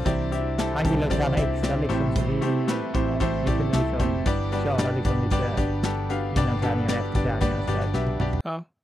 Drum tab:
HH |x-x-x-x-x-x-x-x-|x-x-x-x-x-x-x-x-|x-x-x-x-x-x-x-x-|x-x-x-x-x-x-----|
CP |----x-------x---|----x-------x---|----x-------x---|----x-----------|
SD |----o-------o---|----o-------o---|----o-------o---|----o------oo---|
T1 |----------------|----------------|----------------|-------------o--|
T2 |----------------|----------------|----------------|--------------o-|
FT |----------------|----------------|----------------|---------------o|
BD |o-----o-o-o-----|o-----o-o-o---o-|o-----o-o-o-----|o-----o-o-------|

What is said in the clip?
Han gillade att träna extra liksom, så vi, ja, vi kunde liksom köra liksom lite innan träningarna, efter träningarna och sådär. Ja.